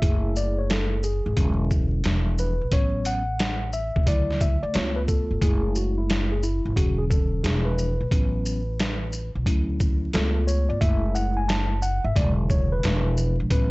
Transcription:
0.00 1.21 F#1 loud
0.00 1.00 A3 medium
0.00 1.00 E4 medium
0.00 0.99 G#4 medium
0.00 0.39 E5 loud
0.00 kick loud
0.00 closed hi-hat loud
0.36 0.59 D5 medium
0.36 shaker medium
0.58 0.69 C#5 medium
0.70 1.05 A4 medium
0.70 snare loud
0.70 closed hi-hat medium
1.03 1.67 G#4 medium
1.03 shaker soft
1.26 1.36 G#1 medium
1.36 2.01 E1 loud
1.36 2.01 D3 medium
1.36 2.01 F#3 medium
1.36 2.01 G#3 medium
1.36 2.02 C#4 medium
1.36 kick medium
1.36 closed hi-hat medium
1.71 kick loud
1.71 shaker medium
2.04 2.57 E1 loud
2.04 2.53 F3 medium
2.04 2.53 G#3 medium
2.04 2.54 D4 medium
2.04 snare loud
2.04 closed hi-hat medium
2.38 2.74 B4 loud
2.38 shaker medium
2.61 2.71 A#1 medium
2.71 3.91 A1 loud
2.71 3.20 F#3 medium
2.71 3.21 B3 medium
2.71 3.21 C#4 medium
2.71 3.07 C#5 loud
2.71 kick loud
2.71 closed hi-hat loud
3.05 3.70 F#5 loud
3.05 closed hi-hat medium
3.05 shaker medium
3.39 snare loud
3.39 closed hi-hat medium
3.73 4.08 E5 loud
3.73 shaker soft
3.96 4.07 B1 medium
3.96 kick medium
4.06 4.58 D2 loud
4.06 4.56 C#3 medium
4.06 4.56 F#3 medium
4.06 4.56 E4 medium
4.06 4.42 D5 loud
4.06 kick medium
4.06 closed hi-hat medium
4.31 snare soft
4.41 4.61 E5 medium
4.41 kick loud
4.41 closed hi-hat soft
4.41 shaker soft
4.63 4.73 D2 medium
4.63 4.74 D5 loud
4.73 5.27 C#2 loud
4.73 5.38 A3 medium
4.73 5.38 B3 medium
4.73 5.39 F4 medium
4.73 4.97 C#5 medium
4.73 snare loud
4.73 closed hi-hat medium
4.96 5.02 B4 medium
5.08 5.43 A4 medium
5.08 kick medium
5.08 shaker medium
5.31 5.41 G1 medium
5.41 6.61 F#1 loud
5.41 6.39 G#3 medium
5.41 6.39 A3 medium
5.41 5.97 E4 medium
5.41 5.77 G#4 medium
5.41 kick loud
5.41 closed hi-hat medium
5.75 5.98 F#4 medium
5.75 shaker medium
5.98 6.32 E4 medium
6.10 snare loud
6.10 closed hi-hat medium
6.32 6.43 G#4 medium
6.43 6.74 E4 medium
6.43 shaker soft
6.65 6.76 G#1 medium
6.76 7.40 E1 loud
6.76 7.40 D3 medium
6.76 7.40 F#3 medium
6.76 7.41 C#4 medium
6.76 6.99 F#4 medium
6.76 6.97 G#4 medium
6.76 kick medium
6.76 closed hi-hat loud
6.98 7.04 G#4 medium
7.10 7.42 A4 medium
7.10 kick loud
7.10 shaker soft
7.43 7.96 E1 loud
7.43 7.92 F3 medium
7.43 7.92 G#3 medium
7.43 7.93 D4 medium
7.43 7.66 G#4 medium
7.43 snare loud
7.43 closed hi-hat medium
7.65 9.30 B4 medium
7.78 shaker medium
8.01 8.11 A#1 medium
8.11 9.31 A1 loud
8.11 8.60 F#3 medium
8.11 8.60 B3 medium
8.11 8.60 C#4 medium
8.11 kick loud
8.11 closed hi-hat loud
8.46 shaker medium
8.80 snare loud
8.80 closed hi-hat medium
9.13 shaker soft
9.35 9.46 B1 medium
9.46 10.10 D2 loud
9.46 10.10 F#3 medium
9.46 10.10 C#4 medium
9.46 10.11 E4 medium
9.46 kick medium
9.46 closed hi-hat loud
9.80 kick loud
9.80 shaker medium
10.13 10.66 C#2 loud
10.13 10.77 A3 medium
10.13 10.78 B3 medium
10.13 10.78 F4 medium
10.13 10.49 A4 medium
10.13 snare loud
10.13 closed hi-hat medium
10.47 10.68 C#5 loud
10.47 shaker medium
10.69 10.80 G1 medium
10.69 10.80 D5 medium
10.80 12.00 F#1 loud
10.80 11.78 G#3 medium
10.80 11.78 A3 medium
10.80 11.78 E4 medium
10.80 11.16 E5 loud
10.80 kick loud
10.80 closed hi-hat loud
11.15 11.37 F#5 loud
11.15 shaker medium
11.37 11.49 G#5 loud
11.49 11.83 A5 loud
11.49 snare loud
11.49 closed hi-hat medium
11.82 12.05 F#5 loud
11.82 shaker soft
12.04 12.15 G#1 medium
12.04 12.17 E5 loud
12.16 12.79 E1 loud
12.16 12.80 C#3 medium
12.16 12.80 D3 medium
12.16 12.80 F#3 medium
12.16 12.80 G#3 medium
12.16 12.32 D5 loud
12.16 kick medium
12.16 closed hi-hat loud
12.50 12.73 C#5 loud
12.50 kick loud
12.50 shaker soft
12.72 13.35 B4 loud
12.83 13.35 E1 loud
12.83 13.47 F3 medium
12.83 13.48 G#3 medium
12.83 13.48 D4 medium
12.83 snare loud
12.83 closed hi-hat medium
13.17 shaker medium
13.40 13.50 A#1 medium
13.50 13.70 A1 loud
13.50 13.70 F#3 medium
13.50 13.70 B3 medium
13.50 13.70 C#4 medium
13.50 13.70 B4 loud
13.50 kick loud
13.50 closed hi-hat loud

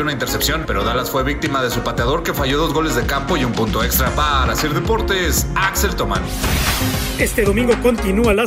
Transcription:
0.00 1.70 C#3 medium
0.00 1.70 F3 medium
0.00 1.68 G#3 medium
0.00 0.15 A#3 medium
0.00 4.03 A#3 medium
0.00 0.15 C#4 medium
0.00 1.70 F4 medium
0.00 0.16 G#4 loud
0.28 0.37 G#1 medium
0.28 0.52 A#3 medium
0.28 0.52 C#4 medium
0.28 0.52 G#4 loud
0.41 0.59 A#1 loud
0.41 finger snap loud
0.68 0.94 A#1 medium
0.80 1.28 A#3 medium
0.80 1.28 C#4 medium
0.80 1.29 A#4 medium
1.20 1.37 A#1 medium
1.46 1.55 A#2 loud
1.46 finger snap loud
1.72 1.81 F#1 loud
1.72 4.04 D#3 medium
1.72 4.04 F#3 medium
1.72 2.24 A#3 medium
1.72 4.04 C#4 medium
1.72 2.24 D#4 medium
1.72 4.04 F#4 medium
1.72 2.24 F#4 loud
1.85 1.94 F1 medium
1.98 2.07 F#1 loud
1.98 kick loud
2.37 2.46 G#1 medium
2.37 2.61 A#3 medium
2.37 2.61 D#4 medium
2.37 2.61 F#4 loud
2.37 kick medium
2.50 2.68 F#1 loud
2.50 finger snap loud
2.76 3.03 F#1 medium
2.89 3.07 A#3 medium
2.89 3.07 D#4 medium
2.89 3.07 F#4 medium
3.02 kick medium
3.02 snare medium
3.15 snare medium
3.28 3.46 G#1 loud
3.28 3.64 A#3 medium
3.28 3.64 D#4 medium
3.28 3.64 F#4 medium
3.28 snare medium
3.41 snare medium
3.54 snare medium
3.67 3.76 A#1 medium
3.67 snare medium
3.81 3.89 B1 medium
3.81 snare medium
3.94 4.02 C2 medium
3.94 snare medium
4.06 4.24 C#2 loud
4.06 6.13 C#3 medium
4.06 4.16 F3 medium
4.06 6.13 F3 medium
4.06 7.94 G#3 medium
4.06 4.24 A#3 medium
4.06 4.25 C#4 medium
4.06 6.13 F4 medium
4.06 4.25 F4 loud
4.06 kick loud
4.06 crash medium
4.33 4.50 C#2 loud
4.33 4.42 A#3 medium
4.45 4.70 A#3 medium
4.45 4.70 C#4 medium
4.45 4.70 F4 loud
4.45 kick medium
4.59 4.64 C#3 soft
4.59 4.68 A#3 medium
4.59 clap loud
4.72 4.81 C#3 loud
4.72 4.81 C#4 medium
4.85 4.94 A#4 medium
4.85 kick loud
4.98 5.07 C#2 medium
4.98 5.46 A#3 medium
4.98 5.46 C#4 medium
4.98 5.46 F4 medium
4.98 5.07 C#5 medium
5.11 5.20 F3 medium
5.24 5.33 C#2 loud
5.24 5.33 F3 medium
5.37 5.55 C#3 loud
5.37 5.46 A#3 medium
5.37 kick medium
5.50 5.59 F3 medium
5.63 5.72 A#3 medium
5.63 clap loud
5.76 5.85 C#2 medium
5.76 5.85 C#4 medium
5.89 5.98 F#1 loud
5.89 5.98 A#3 medium
6.02 6.11 G1 medium
6.02 6.11 F4 medium
6.15 6.33 G#1 loud
6.15 7.96 D#3 medium
6.15 6.24 F#3 medium
6.15 7.96 F#3 medium
6.15 6.51 G#3 medium
6.15 6.51 C4 medium
6.15 7.96 C4 medium
6.15 7.96 F#4 medium
6.15 6.51 F#4 medium
6.15 kick loud
6.15 closed hi-hat loud
6.41 6.59 G#1 loud
6.41 6.50 G#3 medium
6.41 closed hi-hat medium
6.55 kick medium
6.67 6.73 G#2 soft
6.67 6.76 G#3 medium
6.67 clap loud
6.67 closed hi-hat medium
6.80 6.89 G#2 loud
6.80 6.89 C4 medium
6.93 7.23 G#3 medium
6.93 7.23 C4 medium
6.93 7.24 F#4 medium
6.93 7.03 G#4 medium
6.93 kick loud
6.93 closed hi-hat medium
7.07 7.15 G#1 medium
7.07 7.16 C5 medium
7.20 7.29 F#3 medium
7.20 kick medium
7.20 closed hi-hat medium
7.33 7.42 G#1 loud
7.33 7.42 F#3 medium
7.46 7.64 G#2 loud
7.46 7.55 G#3 medium
7.46 kick medium
7.46 closed hi-hat medium
7.59 7.68 F#3 medium
7.59 7.89 G#3 medium
7.59 7.89 C4 medium
7.59 7.89 F#4 loud
7.72 7.90 G#1 medium
7.72 7.81 G#3 medium
7.72 clap loud
7.72 closed hi-hat medium
7.85 7.94 C4 medium
7.98 8.33 A#1 loud
7.98 8.34 C#3 medium
7.98 8.34 F3 medium
7.98 8.34 G#3 medium
7.98 8.34 A#3 medium
7.98 8.07 A#3 medium
7.98 8.34 C#4 medium
7.98 8.34 F4 medium
7.98 8.34 G#4 loud
7.98 closed hi-hat medium
8.11 8.20 G#4 medium
8.24 8.33 G#3 medium
8.24 kick loud
8.24 closed hi-hat loud
8.24 swell medium

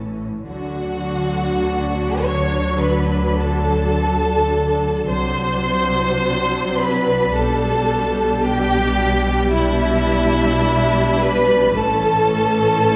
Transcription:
0.00 0.23 A1 soft
0.00 0.47 A2 soft
0.00 0.28 E3 soft
0.00 0.28 C#4 soft
0.47 5.06 D2 soft
0.47 5.06 D3 soft
0.47 5.06 F#3 soft
0.47 5.06 D4 soft
0.47 2.19 F#4 medium
0.47 2.20 F#5 medium
2.22 2.81 C#5 medium
2.22 2.82 C#6 soft
2.80 3.39 B4 medium
2.80 3.40 B5 soft
3.39 5.10 A4 medium
3.39 5.10 A5 medium
5.09 7.31 C2 soft
5.09 7.32 C3 medium
5.09 7.31 F#3 medium
5.09 9.49 D4 soft
5.09 6.76 C5 medium
5.09 6.77 C6 medium
6.79 7.35 B4 medium
6.79 7.35 B5 medium
7.35 11.73 B1 medium
7.35 11.73 B2 medium
7.35 11.73 G3 medium
7.35 8.44 A4 medium
7.35 8.44 A5 medium
8.42 9.52 G4 medium
8.42 9.53 G5 medium
9.52 11.73 D4 medium
9.52 11.17 E4 medium
9.52 11.17 E5 medium
11.20 11.77 B4 medium
11.20 11.77 B5 medium
11.76 12.96 A1 medium
11.76 12.96 A2 medium
11.76 12.96 E3 medium
11.76 12.96 C#4 medium
11.76 12.96 A4 medium
11.76 12.96 A5 medium

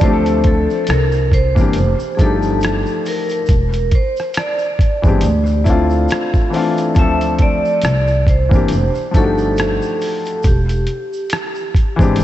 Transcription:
0.01 0.65 D2 loud
0.01 0.88 F3 loud
0.01 0.89 A3 medium
0.01 0.89 C4 medium
0.01 0.47 C5 loud
0.01 kick loud
0.01 closed hi-hat medium
0.05 0.90 D4 medium
0.05 0.11 G4 medium
0.13 0.94 A4 loud
0.26 closed hi-hat soft
0.26 shaker soft
0.44 0.81 A4 medium
0.44 kick medium
0.44 closed hi-hat medium
0.70 shaker soft
0.85 0.89 A4 medium
0.85 closed hi-hat medium
0.85 shaker medium
0.89 1.52 C2 loud
0.89 1.34 A#4 medium
0.89 cross-stick loud
1.12 shaker soft
1.32 2.16 C5 medium
1.32 kick medium
1.32 closed hi-hat medium
1.55 1.74 G1 medium
1.55 1.74 E3 medium
1.55 1.75 A#3 medium
1.55 1.76 C4 medium
1.55 kick medium
1.55 shaker soft
1.60 1.77 D4 medium
1.60 1.77 G4 medium
1.73 1.98 F1 medium
1.73 closed hi-hat medium
1.73 shaker medium
1.99 shaker medium
2.15 3.34 F3 medium
2.15 3.35 A3 medium
2.15 2.20 G#4 medium
2.15 kick medium
2.15 shaker medium
2.19 2.83 G1 loud
2.19 3.36 D4 medium
2.19 3.36 D#4 medium
2.19 3.09 A4 medium
2.19 closed hi-hat medium
2.23 3.37 G4 medium
2.42 shaker soft
2.61 cross-stick loud
2.61 closed hi-hat medium
2.61 shaker medium
2.86 shaker soft
3.05 3.96 A#4 medium
3.05 open hi-hat medium
3.05 shaker soft
3.29 closed hi-hat soft
3.29 shaker medium
3.46 3.89 E1 medium
3.46 kick loud
3.46 closed hi-hat medium
3.46 shaker medium
3.73 closed hi-hat soft
3.73 shaker soft
3.91 4.34 C5 medium
3.91 kick medium
3.91 closed hi-hat medium
4.17 cross-stick soft
4.17 shaker soft
4.34 cross-stick loud
4.34 closed hi-hat medium
4.34 shaker medium
4.38 5.63 D5 medium
4.59 shaker soft
4.79 kick medium
4.79 closed hi-hat medium
5.02 5.24 G1 medium
5.02 5.22 E3 medium
5.02 5.23 G#3 medium
5.02 5.23 C4 medium
5.02 kick medium
5.02 shaker soft
5.07 5.24 D4 medium
5.07 5.25 G4 medium
5.21 6.06 D2 loud
5.21 closed hi-hat medium
5.21 shaker medium
5.46 shaker soft
5.64 6.25 A3 medium
5.64 6.26 C4 medium
5.64 6.24 E4 medium
5.64 kick medium
5.64 closed hi-hat medium
5.64 shaker medium
5.69 6.27 D4 medium
5.69 6.27 F4 loud
5.90 shaker soft
6.09 cross-stick loud
6.09 closed hi-hat medium
6.09 shaker medium
6.34 kick medium
6.34 shaker soft
6.50 6.82 E3 medium
6.50 6.83 A3 medium
6.50 6.84 C4 medium
6.50 open hi-hat soft
6.50 shaker soft
6.55 6.84 D4 medium
6.55 6.85 F4 loud
6.78 closed hi-hat soft
6.78 shaker medium
6.95 7.61 D2 medium
6.95 7.83 F3 medium
6.95 7.84 A3 medium
6.95 7.84 C4 medium
6.95 kick loud
6.95 closed hi-hat medium
6.95 shaker medium
6.99 7.85 D4 medium
6.99 7.86 A4 loud
6.99 7.18 E5 loud
7.21 closed hi-hat soft
7.21 shaker soft
7.39 8.31 D5 loud
7.39 kick medium
7.39 closed hi-hat medium
7.65 shaker soft
7.82 8.48 C2 loud
7.82 cross-stick loud
7.82 closed hi-hat medium
7.82 shaker medium
8.07 shaker soft
8.27 9.18 C5 medium
8.27 kick medium
8.27 closed hi-hat medium
8.49 8.69 G1 medium
8.49 8.69 E3 medium
8.49 8.70 A#3 medium
8.49 8.71 C4 medium
8.49 kick medium
8.49 shaker soft
8.54 8.72 D4 medium
8.54 8.73 G4 medium
8.68 8.93 F1 loud
8.68 closed hi-hat medium
8.68 shaker medium
8.95 shaker soft
9.11 9.78 G1 medium
9.11 10.29 F3 medium
9.11 10.30 A3 medium
9.11 10.31 D4 medium
9.11 kick medium
9.11 closed hi-hat medium
9.11 shaker medium
9.16 10.31 D#4 medium
9.16 9.23 F#4 medium
9.16 10.42 A4 medium
9.24 10.35 G4 medium
9.38 shaker soft
9.57 cross-stick loud
9.57 closed hi-hat medium
9.57 shaker medium
9.82 shaker soft
10.01 open hi-hat soft
10.01 shaker soft
10.25 closed hi-hat soft
10.25 shaker medium
10.43 10.85 E1 loud
10.43 kick loud
10.43 closed hi-hat medium
10.43 shaker medium
10.47 12.16 G4 medium
10.69 closed hi-hat soft
10.69 shaker soft
10.87 closed hi-hat medium
11.13 shaker soft
11.30 cross-stick loud
11.30 closed hi-hat loud
11.30 shaker medium
11.55 shaker medium
11.75 kick medium
11.75 closed hi-hat medium
11.96 12.17 G#1 loud
11.96 12.17 E3 loud
11.96 12.18 G#3 medium
11.96 12.18 C4 medium
11.96 kick loud
12.00 12.19 D4 medium
12.00 12.20 G4 loud
12.00 shaker soft
12.16 12.23 A1 loud
12.16 closed hi-hat medium
12.16 shaker medium

